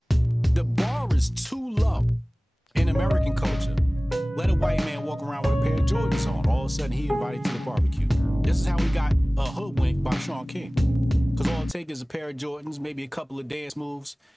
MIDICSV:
0, 0, Header, 1, 5, 480
1, 0, Start_track
1, 0, Tempo, 666667
1, 76, Time_signature, 4, 2, 24, 8
1, 8433, End_track
2, 0, Start_track
2, 0, Title_t, "Upright piano"
2, 0, Program_c, 0, 0
2, 2124, Note_on_c, 0, 73, 73
2, 2222, Note_off_c, 0, 73, 0
2, 2233, Note_on_c, 0, 75, 85
2, 2586, Note_off_c, 0, 75, 0
2, 2961, Note_on_c, 0, 71, 80
2, 3311, Note_off_c, 0, 71, 0
2, 3329, Note_on_c, 0, 75, 79
2, 3887, Note_off_c, 0, 75, 0
2, 3918, Note_on_c, 0, 73, 104
2, 4269, Note_off_c, 0, 73, 0
2, 4282, Note_on_c, 0, 70, 86
2, 4502, Note_off_c, 0, 70, 0
2, 5110, Note_on_c, 0, 68, 83
2, 5465, Note_off_c, 0, 68, 0
2, 8433, End_track
3, 0, Start_track
3, 0, Title_t, "Tine electric piano"
3, 0, Program_c, 1, 4
3, 1981, Note_on_c, 1, 47, 71
3, 1988, Note_on_c, 1, 51, 64
3, 1995, Note_on_c, 1, 54, 63
3, 2003, Note_on_c, 1, 46, 60
3, 2010, Note_on_c, 1, 61, 76
3, 2116, Control_c, 1, 64, 127
3, 3880, Note_off_c, 1, 47, 0
3, 3883, Note_off_c, 1, 51, 0
3, 3887, Note_off_c, 1, 54, 0
3, 3891, Note_off_c, 1, 46, 0
3, 3895, Note_off_c, 1, 61, 0
3, 3908, Note_on_c, 1, 49, 68
3, 3916, Note_on_c, 1, 51, 61
3, 3923, Note_on_c, 1, 53, 63
3, 3924, Control_c, 1, 64, 0
3, 3930, Note_on_c, 1, 56, 67
3, 3938, Note_on_c, 1, 61, 71
3, 4043, Control_c, 1, 64, 127
3, 5803, Note_off_c, 1, 49, 0
3, 5808, Note_off_c, 1, 51, 0
3, 5811, Note_off_c, 1, 53, 0
3, 5815, Note_off_c, 1, 56, 0
3, 5818, Note_off_c, 1, 61, 0
3, 5821, Note_on_c, 1, 47, 73
3, 5829, Note_on_c, 1, 51, 62
3, 5836, Note_on_c, 1, 54, 62
3, 5843, Note_on_c, 1, 58, 59
3, 5847, Control_c, 1, 64, 0
3, 5850, Note_on_c, 1, 61, 75
3, 5967, Control_c, 1, 64, 127
3, 7720, Note_off_c, 1, 47, 0
3, 7724, Note_off_c, 1, 51, 0
3, 7727, Note_off_c, 1, 54, 0
3, 7731, Note_off_c, 1, 58, 0
3, 7734, Note_off_c, 1, 61, 0
3, 7749, Note_on_c, 1, 60, 68
3, 7756, Note_on_c, 1, 51, 62
3, 7763, Note_on_c, 1, 53, 63
3, 7765, Control_c, 1, 64, 0
3, 7770, Note_on_c, 1, 56, 66
3, 7778, Note_on_c, 1, 61, 71
3, 7898, Control_c, 1, 64, 127
3, 8433, Note_off_c, 1, 51, 0
3, 8433, Note_off_c, 1, 53, 0
3, 8433, Note_off_c, 1, 56, 0
3, 8433, Note_off_c, 1, 60, 0
3, 8433, Note_off_c, 1, 61, 0
3, 8433, End_track
4, 0, Start_track
4, 0, Title_t, "Upright bass"
4, 0, Program_c, 2, 32
4, 79, Note_on_c, 2, 34, 103
4, 1009, Note_off_c, 2, 34, 0
4, 1280, Note_on_c, 2, 32, 91
4, 1399, Note_off_c, 2, 32, 0
4, 1416, Note_on_c, 2, 34, 96
4, 1509, Note_off_c, 2, 34, 0
4, 1998, Note_on_c, 2, 32, 99
4, 2929, Note_off_c, 2, 32, 0
4, 3200, Note_on_c, 2, 30, 99
4, 3414, Note_off_c, 2, 30, 0
4, 3920, Note_on_c, 2, 34, 101
4, 4882, Note_off_c, 2, 34, 0
4, 4882, Note_on_c, 2, 32, 94
4, 5096, Note_off_c, 2, 32, 0
4, 5737, Note_on_c, 2, 31, 88
4, 5829, Note_off_c, 2, 31, 0
4, 5839, Note_on_c, 2, 32, 108
4, 6769, Note_off_c, 2, 32, 0
4, 7041, Note_on_c, 2, 30, 96
4, 7255, Note_off_c, 2, 30, 0
4, 7759, Note_on_c, 2, 34, 103
4, 8433, Note_off_c, 2, 34, 0
4, 8433, End_track
5, 0, Start_track
5, 0, Title_t, "Drums"
5, 76, Note_on_c, 9, 36, 122
5, 78, Note_on_c, 9, 42, 98
5, 148, Note_off_c, 9, 36, 0
5, 150, Note_off_c, 9, 42, 0
5, 319, Note_on_c, 9, 36, 98
5, 319, Note_on_c, 9, 42, 53
5, 319, Note_on_c, 9, 82, 54
5, 391, Note_off_c, 9, 36, 0
5, 391, Note_off_c, 9, 42, 0
5, 391, Note_off_c, 9, 82, 0
5, 563, Note_on_c, 9, 38, 122
5, 572, Note_on_c, 9, 42, 66
5, 635, Note_off_c, 9, 38, 0
5, 644, Note_off_c, 9, 42, 0
5, 795, Note_on_c, 9, 82, 56
5, 799, Note_on_c, 9, 36, 99
5, 867, Note_off_c, 9, 82, 0
5, 871, Note_off_c, 9, 36, 0
5, 1047, Note_on_c, 9, 42, 87
5, 1119, Note_off_c, 9, 42, 0
5, 1277, Note_on_c, 9, 36, 87
5, 1293, Note_on_c, 9, 42, 48
5, 1293, Note_on_c, 9, 82, 49
5, 1349, Note_off_c, 9, 36, 0
5, 1365, Note_off_c, 9, 42, 0
5, 1365, Note_off_c, 9, 82, 0
5, 1995, Note_on_c, 9, 36, 118
5, 1997, Note_on_c, 9, 42, 92
5, 2067, Note_off_c, 9, 36, 0
5, 2069, Note_off_c, 9, 42, 0
5, 2238, Note_on_c, 9, 36, 97
5, 2310, Note_off_c, 9, 36, 0
5, 2483, Note_on_c, 9, 38, 114
5, 2492, Note_on_c, 9, 42, 64
5, 2555, Note_off_c, 9, 38, 0
5, 2564, Note_off_c, 9, 42, 0
5, 2719, Note_on_c, 9, 36, 96
5, 2791, Note_off_c, 9, 36, 0
5, 2966, Note_on_c, 9, 42, 90
5, 3038, Note_off_c, 9, 42, 0
5, 3197, Note_on_c, 9, 36, 86
5, 3269, Note_off_c, 9, 36, 0
5, 3445, Note_on_c, 9, 38, 110
5, 3445, Note_on_c, 9, 42, 79
5, 3517, Note_off_c, 9, 38, 0
5, 3517, Note_off_c, 9, 42, 0
5, 3916, Note_on_c, 9, 36, 121
5, 3919, Note_on_c, 9, 42, 94
5, 3988, Note_off_c, 9, 36, 0
5, 3991, Note_off_c, 9, 42, 0
5, 4159, Note_on_c, 9, 36, 95
5, 4231, Note_off_c, 9, 36, 0
5, 4404, Note_on_c, 9, 38, 111
5, 4413, Note_on_c, 9, 42, 63
5, 4476, Note_off_c, 9, 38, 0
5, 4485, Note_off_c, 9, 42, 0
5, 4639, Note_on_c, 9, 36, 96
5, 4711, Note_off_c, 9, 36, 0
5, 4888, Note_on_c, 9, 42, 90
5, 4960, Note_off_c, 9, 42, 0
5, 5365, Note_on_c, 9, 38, 111
5, 5365, Note_on_c, 9, 42, 78
5, 5437, Note_off_c, 9, 38, 0
5, 5437, Note_off_c, 9, 42, 0
5, 5596, Note_on_c, 9, 36, 89
5, 5668, Note_off_c, 9, 36, 0
5, 5836, Note_on_c, 9, 36, 115
5, 5839, Note_on_c, 9, 42, 91
5, 5908, Note_off_c, 9, 36, 0
5, 5911, Note_off_c, 9, 42, 0
5, 6079, Note_on_c, 9, 36, 94
5, 6151, Note_off_c, 9, 36, 0
5, 6324, Note_on_c, 9, 38, 114
5, 6334, Note_on_c, 9, 42, 63
5, 6396, Note_off_c, 9, 38, 0
5, 6406, Note_off_c, 9, 42, 0
5, 6559, Note_on_c, 9, 36, 97
5, 6631, Note_off_c, 9, 36, 0
5, 6807, Note_on_c, 9, 42, 85
5, 6879, Note_off_c, 9, 42, 0
5, 7037, Note_on_c, 9, 36, 82
5, 7109, Note_off_c, 9, 36, 0
5, 7285, Note_on_c, 9, 38, 116
5, 7286, Note_on_c, 9, 42, 79
5, 7357, Note_off_c, 9, 38, 0
5, 7358, Note_off_c, 9, 42, 0
5, 7757, Note_on_c, 9, 36, 118
5, 7759, Note_on_c, 9, 42, 91
5, 7829, Note_off_c, 9, 36, 0
5, 7831, Note_off_c, 9, 42, 0
5, 7999, Note_on_c, 9, 36, 97
5, 7999, Note_on_c, 9, 42, 53
5, 8071, Note_off_c, 9, 36, 0
5, 8071, Note_off_c, 9, 42, 0
5, 8243, Note_on_c, 9, 38, 115
5, 8253, Note_on_c, 9, 42, 63
5, 8315, Note_off_c, 9, 38, 0
5, 8325, Note_off_c, 9, 42, 0
5, 8433, End_track
0, 0, End_of_file